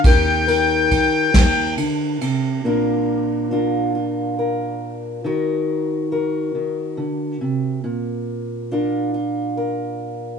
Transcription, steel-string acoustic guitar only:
\new Staff \with { instrumentName = "Steel-string acoustic guitar" } { \time 6/8 \key bes \major \tempo 4. = 46 << { <g' bes'>8 bes'2~ bes'8 | <bes d' f' bes'>4 <d' f' bes'>8 f'8 bes'4 | <ges' bes'>4 <ges' bes'>2 | r4 <d' f' bes'>8 f'8 bes'4 | } \\ { ees4. ees8 d8 c8 | bes,2. | ees4. ees8 d8 c8 | bes,2. | } >> }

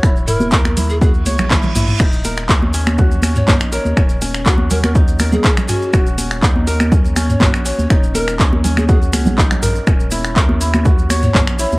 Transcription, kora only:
\new Staff \with { instrumentName = "Kora" } { \time 4/4 \key ees \phrygian \tempo 4 = 122 fes'16 r16 fes'8 bes'8 fes'8 ges'16 r16 des''8 fes'16 r16 fes'8 | ees'16 r16 bes'8 des'16 r16 des'8 ges'8 des'8 ees'16 r16 bes'8 | des'16 r16 des'8 ges'8 des'8 ees'16 r16 bes'8 des'16 r16 des'8 | ges'8 des'8 ees'16 r16 bes'8 des'16 r16 des'8 ges'8 des'8 |
ees'16 r16 bes'8 des'16 r16 des'8 ges'8 des'8 ees'16 r16 bes'8 | des'8 fes'8 bes'8 fes'8 ges'16 r16 des''8 des'8 fes'8 | }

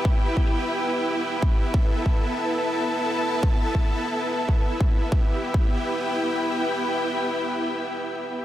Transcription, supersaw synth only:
\new Staff \with { instrumentName = "Supersaw synth" } { \time 4/4 \key e \minor \tempo 4 = 142 << { <b g' e''>1 | <b a' e''>1~ | <b a' e''>1 | <b e' g' e''>1~ |
<b e' g' e''>1 | } \\ { e'1~ | e'1~ | e'1 | r1 |
r1 | } >> }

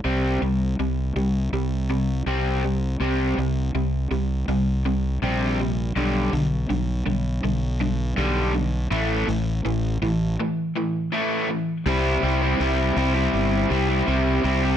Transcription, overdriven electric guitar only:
\new Staff \with { instrumentName = "Overdriven electric guitar" } { \clef bass \time 4/4 \key c \major \tempo 4 = 81 <c g c'>8 <c g>8 <c g>8 <c g>8 <c g>8 <c g>8 <c g c'>8 <c g>8 | <c g c'>8 <c g>8 <c g>8 <c g>8 <c g>8 <c g>8 <c g c'>8 <c g>8 | <g, d g>8 <g, d>8 <g, d>8 <g, d>8 <g, d>8 <g, d>8 <g, d g>8 <g, d>8 | <a, e a>8 <a, e>8 <a, e>8 <a, e>8 <a, e>8 <a, e>8 <a, e a>8 <a, e>8 |
<c g c' e'>8 <c g c' e'>16 <g c' e'>16 <c g c' e'>8 <c g c' e'>16 <g c' e'>8. <c g c' e'>16 <g c' e'>16 <c g c' e'>8 <c g c' e'>16 <g c' e'>16 | }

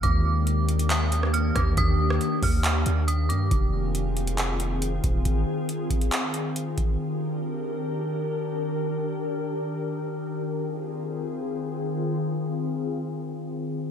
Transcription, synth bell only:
\new Staff \with { instrumentName = "Synth bell" } { \time 4/4 \key f \dorian \tempo 4 = 138 d'''2 ees'''4 f'''8 d'''8 | ees'''4. f'''4. ees'''8 d'''8 | r1 | r1 |
r1 | r1 | r1 | r1 | }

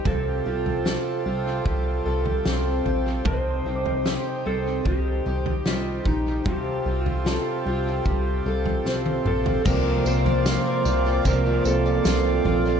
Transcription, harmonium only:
\new Staff \with { instrumentName = "Harmonium" } { \time 4/4 \key f \mixolydian \tempo 4 = 75 << { <c g' a'>1 | ees'1 | <c g' a'>1 | <c bes c' f'>1 | } \\ { <c' f'>1~ | <c' f'>1 | f'1 | d''1 | } >> }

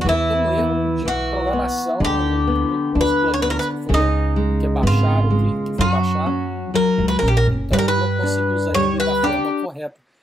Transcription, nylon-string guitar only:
\new Staff \with { instrumentName = "Nylon-string guitar" } { \time 2/4 \key e \dorian \tempo 4 = 63 e8 b8 e8 b8 | d8 b8 d'8 b8 | cis8 gis8 b8 gis8 | fis8 cis'8 fis8 cis'8 |
g8 d'8 g8 d'8 | }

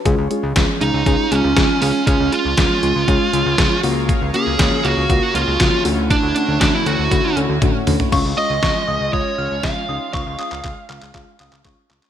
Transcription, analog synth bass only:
\new Staff \with { instrumentName = "Analog synth bass" } { \clef bass \time 4/4 \key cis \mixolydian \tempo 4 = 119 cis,16 cis,16 r16 cis,16 cis,16 r16 cis,16 cis,16 cis,16 r16 cis,16 cis,16 cis,16 r16 cis,16 r16 | cis,16 cis,16 r16 cis,16 cis,16 r16 cis,16 cis,16 cis,16 r16 cis,16 cis,16 cis,16 r16 cis,8~ | cis,16 cis,16 r16 cis,16 cis,16 r16 cis,16 cis,16 cis,16 r16 cis,16 cis,16 cis,16 r16 d,8~ | d,16 d,16 r16 d,16 d,16 r16 d,16 d,16 d,16 r16 d,16 d,16 d,16 r16 d,16 r16 |
cis,16 cis,16 r16 cis,16 cis,16 r16 cis,16 cis,16 cis,16 r16 cis,16 cis,16 cis,16 r16 cis,16 r16 | cis,16 cis,16 r16 cis,16 cis,16 r16 cis,16 cis,16 cis,16 r16 cis,16 cis,16 cis,16 r16 cis,16 r16 | }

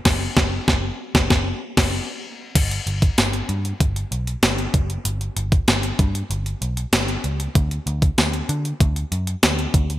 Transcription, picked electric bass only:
\new Staff \with { instrumentName = "Picked electric bass" } { \clef bass \time 4/4 \key g \lydian \tempo 4 = 96 fis,,8 fis,,8 fis,,8 r16 fis,,16 fis,,8 r16 fis,,8 r8. | g,,8 g,,8 g,,8 g,8 g,,8 b,,8 g,,8 fis,,8 | g,,8 g,,8 g,,8 g,8 g,,8 b,,8 g,,8 cis,8 | d,8 d,8 d,8 d8 d,8 fis,8 d,8 d,8 | }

